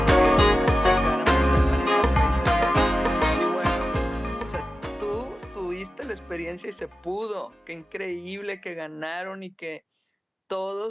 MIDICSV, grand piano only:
0, 0, Header, 1, 2, 480
1, 0, Start_track
1, 0, Tempo, 594059
1, 1267, Time_signature, 4, 2, 24, 8
1, 8547, End_track
2, 0, Start_track
2, 0, Title_t, "Grand piano"
2, 0, Program_c, 0, 0
2, 0, Control_c, 0, 64, 127
2, 0, Note_on_c, 0, 58, 89
2, 0, Note_on_c, 0, 61, 79
2, 0, Note_on_c, 0, 65, 79
2, 0, Note_on_c, 0, 68, 83
2, 0, Note_on_c, 0, 72, 100
2, 58, Note_off_c, 0, 58, 0
2, 58, Note_on_c, 0, 58, 91
2, 63, Note_off_c, 0, 61, 0
2, 63, Note_on_c, 0, 61, 84
2, 68, Note_on_c, 0, 63, 87
2, 73, Note_on_c, 0, 66, 84
2, 78, Note_on_c, 0, 73, 104
2, 79, Control_c, 0, 64, 0
2, 82, Note_off_c, 0, 65, 0
2, 84, Note_off_c, 0, 68, 0
2, 86, Note_off_c, 0, 72, 0
2, 208, Control_c, 0, 64, 127
2, 835, Note_off_c, 0, 58, 0
2, 838, Note_off_c, 0, 61, 0
2, 840, Note_off_c, 0, 63, 0
2, 843, Note_off_c, 0, 66, 0
2, 845, Note_off_c, 0, 73, 0
2, 1018, Note_on_c, 0, 56, 96
2, 1023, Note_on_c, 0, 60, 83
2, 1028, Note_on_c, 0, 61, 84
2, 1032, Note_on_c, 0, 65, 85
2, 1036, Control_c, 0, 64, 0
2, 1038, Note_on_c, 0, 72, 103
2, 1162, Control_c, 0, 64, 127
2, 1795, Note_off_c, 0, 56, 0
2, 1798, Note_off_c, 0, 60, 0
2, 1800, Note_off_c, 0, 61, 0
2, 1803, Note_off_c, 0, 65, 0
2, 1805, Note_off_c, 0, 72, 0
2, 2217, Note_on_c, 0, 56, 93
2, 2222, Note_on_c, 0, 60, 84
2, 2227, Note_on_c, 0, 63, 86
2, 2232, Note_on_c, 0, 65, 84
2, 2237, Note_on_c, 0, 72, 97
2, 2240, Control_c, 0, 64, 0
2, 2383, Control_c, 0, 64, 127
2, 2808, Note_off_c, 0, 56, 0
2, 2810, Note_off_c, 0, 60, 0
2, 2813, Note_off_c, 0, 63, 0
2, 2815, Note_off_c, 0, 65, 0
2, 2818, Note_off_c, 0, 72, 0
2, 2937, Note_on_c, 0, 56, 92
2, 2942, Note_on_c, 0, 60, 80
2, 2947, Note_on_c, 0, 63, 82
2, 2952, Note_on_c, 0, 65, 79
2, 2957, Note_on_c, 0, 72, 97
2, 3113, Note_off_c, 0, 56, 0
2, 3116, Note_off_c, 0, 60, 0
2, 3118, Note_off_c, 0, 63, 0
2, 3121, Note_off_c, 0, 65, 0
2, 3123, Note_off_c, 0, 72, 0
2, 3177, Note_on_c, 0, 58, 88
2, 3182, Note_on_c, 0, 61, 77
2, 3187, Note_on_c, 0, 65, 77
2, 3192, Note_on_c, 0, 68, 82
2, 3197, Note_on_c, 0, 72, 94
2, 3199, Control_c, 0, 64, 0
2, 3324, Control_c, 0, 64, 127
2, 3843, Note_off_c, 0, 58, 0
2, 3846, Note_off_c, 0, 61, 0
2, 3849, Note_off_c, 0, 65, 0
2, 3851, Note_off_c, 0, 68, 0
2, 3854, Note_off_c, 0, 72, 0
2, 3896, Note_on_c, 0, 58, 97
2, 3902, Note_on_c, 0, 61, 87
2, 3906, Note_on_c, 0, 63, 87
2, 3912, Note_on_c, 0, 66, 86
2, 3917, Note_on_c, 0, 73, 109
2, 3918, Control_c, 0, 64, 0
2, 4072, Control_c, 0, 64, 127
2, 4675, Note_off_c, 0, 58, 0
2, 4677, Note_off_c, 0, 61, 0
2, 4680, Note_off_c, 0, 63, 0
2, 4682, Note_off_c, 0, 66, 0
2, 4685, Note_off_c, 0, 73, 0
2, 4857, Note_on_c, 0, 56, 91
2, 4862, Note_on_c, 0, 60, 83
2, 4867, Note_on_c, 0, 61, 83
2, 4872, Note_on_c, 0, 65, 86
2, 4877, Note_on_c, 0, 72, 97
2, 4879, Control_c, 0, 64, 0
2, 4999, Control_c, 0, 64, 127
2, 5635, Note_off_c, 0, 56, 0
2, 5637, Note_off_c, 0, 60, 0
2, 5640, Note_off_c, 0, 61, 0
2, 5642, Note_off_c, 0, 65, 0
2, 5645, Note_off_c, 0, 72, 0
2, 6057, Note_on_c, 0, 56, 92
2, 6062, Note_on_c, 0, 60, 83
2, 6067, Note_on_c, 0, 63, 86
2, 6072, Note_on_c, 0, 65, 82
2, 6077, Note_on_c, 0, 72, 106
2, 6079, Control_c, 0, 64, 0
2, 6238, Control_c, 0, 64, 127
2, 6547, Note_on_c, 0, 82, 68
2, 6552, Note_off_c, 0, 72, 0
2, 6648, Note_off_c, 0, 56, 0
2, 6650, Note_off_c, 0, 60, 0
2, 6653, Note_off_c, 0, 63, 0
2, 6655, Note_off_c, 0, 65, 0
2, 6673, Note_off_c, 0, 82, 0
2, 6679, Note_on_c, 0, 80, 72
2, 6684, Note_on_c, 0, 72, 61
2, 6782, Note_off_c, 0, 80, 0
2, 6784, Note_off_c, 0, 72, 0
2, 6787, Note_on_c, 0, 77, 73
2, 6792, Note_on_c, 0, 68, 62
2, 6912, Note_off_c, 0, 77, 0
2, 6915, Note_off_c, 0, 68, 0
2, 6919, Note_on_c, 0, 75, 67
2, 7038, Control_c, 0, 64, 0
2, 7147, Note_off_c, 0, 75, 0
2, 8547, End_track
0, 0, End_of_file